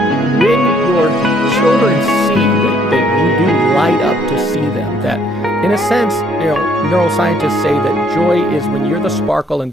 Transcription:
Already playing: clean electric guitar G#2 F#3 B3 D#4 G#4, ambient pad G#3 B3
0.10 clean electric guitar C#3 G#3 B3 E4 G#4, ambient pad C#3 E4 D#5
0.37 clean electric guitar B3 E4 G#4
0.41 pedal steel guitar C#5
0.65 clean electric guitar G#3 B3 E4 G#4
0.69 clean electric guitar G#4
0.93 clean electric guitar E4 G#4
0.97 clean electric guitar B3
1.22 clean electric guitar C#3 G#3 B3 E4 G#4, pedal steel guitar B4
1.49 clean electric guitar E4 G#4, pedal steel guitar C#5
1.53 clean electric guitar B3
1.77 clean electric guitar G#3 B3 E4
1.82 clean electric guitar G#4
2.06 clean electric guitar E4 G#4, pedal steel guitar C#5
2.10 clean electric guitar B3
2.34 clean electric guitar G#2 D#3 F#3 B3 D#4 G#4, ambient pad G#2 B3 F#4 A#5, pedal steel guitar B4
2.61 clean electric guitar B3 D#4 G#4
2.65 clean electric guitar F#3
2.89 clean electric guitar F#3 B3 D#4 G#4, pedal steel guitar A#4
2.94 clean electric guitar G#4
3.18 clean electric guitar B3 D#4 G#4
3.22 clean electric guitar F#3
3.46 clean electric guitar G#2 D#3 F#3 B3 D#4 G#4, pedal steel guitar G#4
3.74 clean electric guitar B3 D#4 G#4
3.79 clean electric guitar F#3
4.02 clean electric guitar F#3 B3 D#4
4.06 clean electric guitar G#4
4.30 clean electric guitar B3 D#4 G#4
4.34 clean electric guitar F#3
4.59 ambient pad G#2 G#3 D#4 F4 C#5, clean electric guitar G#2
4.87 clean electric guitar F4
5.16 clean electric guitar G#4
5.44 clean electric guitar F4, pedal steel guitar A#4
5.72 clean electric guitar G#4, pedal steel guitar G#4
6.00 clean electric guitar F4
6.28 clean electric guitar G#4
6.55 clean electric guitar F4, pedal steel guitar C#5
6.83 clean electric guitar G#2, pedal steel guitar A#4
7.11 clean electric guitar F4
7.40 clean electric guitar G#4, pedal steel guitar G#4
7.68 clean electric guitar F4
7.96 clean electric guitar G#4, pedal steel guitar G#4
8.24 clean electric guitar F4
8.52 clean electric guitar G#4
8.80 clean electric guitar F4
9.07 clean electric guitar G#2, ambient pad C#4 F#4 B4

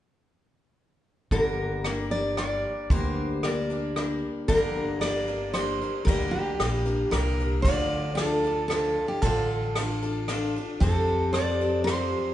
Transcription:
1.31 upright bass G1, steel-string acoustic guitar G2 D3 G3 A#3 D4 A#4, kick
1.84 steel-string acoustic guitar G3 A#3 D4 A#4, cross-stick
2.11 steel-string acoustic guitar G3 A#3 D4 A#4 D5
2.37 steel-string acoustic guitar G3 A#3 D4 A#4 D5, cross-stick
2.90 upright bass D2, steel-string acoustic guitar G2 D3 G3 A#3 D4 A#4 C5, kick
3.43 steel-string acoustic guitar G3 A#3 D4 A#4 D5, cross-stick
3.70 steel-string acoustic guitar G3 A#3 D4 A#4
3.96 steel-string acoustic guitar G3 A#3 D4 A#4, cross-stick
4.48 upright bass G1, steel-string acoustic guitar G2 D3 G3 A#3 D4 A#4, kick, ride
5.01 steel-string acoustic guitar G3 A#3 D4 A#4 D5, cross-stick, ride
5.28 steel-string acoustic guitar G3 A#3 D4 A#4
5.53 steel-string acoustic guitar G3 A#3 D4 A#4 C5, cross-stick, ride
5.82 steel-string acoustic guitar G3 A#3 D4 A#4
6.05 upright bass D2, steel-string acoustic guitar G2 D3 G3 A#3 D4 A#4, kick, ride
6.31 steel-string acoustic guitar G4
6.60 upright bass A#1, steel-string acoustic guitar G3 A#3 D4 A#4, cross-stick, ride
6.86 steel-string acoustic guitar G3 A#3 D4 A#4
7.11 upright bass C2, steel-string acoustic guitar G3 A#3 D4 A#4, cross-stick, ride
7.15 steel-string acoustic guitar A#4
7.40 steel-string acoustic guitar G3 A#3 D4 A#4
7.62 upright bass D2, steel-string acoustic guitar D5, kick, ride
7.66 steel-string acoustic guitar D3 F3 D4 F4 A4
8.15 steel-string acoustic guitar F3 A4, cross-stick, ride
8.20 steel-string acoustic guitar D4 F4 A4
8.44 steel-string acoustic guitar D4 F4 A4
8.68 steel-string acoustic guitar F3 A4, cross-stick, ride
8.72 steel-string acoustic guitar D4 F4 A4
9.08 steel-string acoustic guitar G4
9.22 upright bass A1, steel-string acoustic guitar D3 F3 D4 F4 A4, kick, ride
9.76 steel-string acoustic guitar F3 D4 F4 A4, cross-stick, ride
10.03 steel-string acoustic guitar D4 F4 A4
10.28 steel-string acoustic guitar F3 D4 F4 A4, cross-stick, ride
10.56 steel-string acoustic guitar D4 F4 A4
10.80 upright bass F2, steel-string acoustic guitar F3 C4 G4 A4, kick, ride
11.33 steel-string acoustic guitar F3 C4 G4 D5, cross-stick, ride
11.37 steel-string acoustic guitar A4
11.61 steel-string acoustic guitar C4 G4 A4
11.84 steel-string acoustic guitar F3 C5, cross-stick, ride
11.88 steel-string acoustic guitar C4 G4 A4

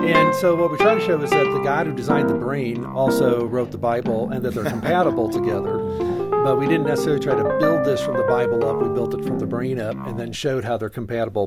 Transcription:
Already playing: fretless electric bass A#1, tine electric piano G3 A#3 D4 F4 C5, hollow-body jazz guitar C5
0.14 fretless electric bass G1, hollow-body jazz guitar C5
0.66 muted fretless electric bass stroke
0.79 fretless electric bass A#1, hollow-body jazz guitar A4
1.32 hollow-body jazz guitar G4
1.45 fretless electric bass C2
2.08 fretless electric bass E2, tine electric piano G3 A#3 C4 E4 A#4
2.43 fretless electric bass D2
2.75 fretless electric bass C2
3.06 tine electric piano G3 A#3 C4 E4 A#4
3.40 fretless electric bass G1
4.04 fretless electric bass F1, tine electric piano D3 G3 A3
4.70 fretless electric bass G1
5.02 fretless electric bass F1, tine electric piano E4
5.34 fretless electric bass C2, tine electric piano F4
5.53 tine electric piano G4
5.67 tine electric piano A4
6.00 fretless electric bass A1, tine electric piano F4
6.19 tine electric piano G4
6.32 tine electric piano G#4
6.65 fretless electric bass E1, tine electric piano D3 G#3 C4
6.85 tine electric piano A#4
6.98 tine electric piano G4
7.30 fretless electric bass G1, tine electric piano G#4
7.45 tine electric piano D5
7.50 tine electric piano C5
7.62 fretless electric bass G#1, tine electric piano D3 G#3 C4 D5
7.96 fretless electric bass C2
8.15 tine electric piano C5
8.28 tine electric piano A#4
8.61 fretless electric bass D2, tine electric piano G#4
8.81 tine electric piano G4
9.25 fretless electric bass A1, tine electric piano E3 G3 C4
9.91 fretless electric bass C2
10.24 fretless electric bass A1

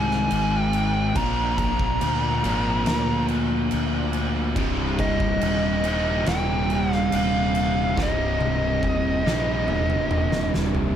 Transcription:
Already playing: fingered electric bass C2, distorted electric guitar G#2 D#3 G#3 C4 D#4 G#4, lead electric guitar G#5
0.11 snare
0.31 fingered electric bass G#1, crash
0.59 lead electric guitar G5
0.73 crash
1.16 fingered electric bass A#1, distorted electric guitar A#2 F3 A#3 D4 F4 A#4, lead electric guitar A#5, kick, crash
1.58 lead electric guitar A#5, kick, crash
1.79 kick
2.01 fingered electric bass D2, crash
2.44 fingered electric bass G#1, distorted electric guitar A#2 F3 A#3 D4 F4 A#4, crash
2.86 fingered electric bass D2, snare, crash
3.28 crash
3.71 fingered electric bass D2, crash
4.13 crash
4.56 fingered electric bass C1, distorted electric guitar C2 G2 C3 G3 D#4, kick, crash
4.99 lead electric guitar D#5, kick, crash
5.20 kick
5.41 fingered electric bass D#1, crash
5.84 distorted electric guitar C2 G2 C3 G3 D#4, crash
6.26 fingered electric bass D#1, lead electric guitar G5, snare, crash
6.70 crash
6.92 lead electric guitar F5, snare
7.12 fingered electric bass D#1, crash
7.16 lead electric guitar F5
7.55 crash
7.95 fingered electric bass C1, distorted electric guitar C2 G2 C3 G3 D#4, kick, snare
8.03 lead electric guitar D#5
8.40 high tom
8.83 fingered electric bass D#1, kick
9.25 fingered electric bass A#1, distorted electric guitar C2 G2 C3 G3 D#4, snare
9.68 fingered electric bass D#1, mid tom
9.90 mid tom
10.11 mid tom
10.32 snare
10.54 fingered electric bass D#1, snare
10.75 floor tom

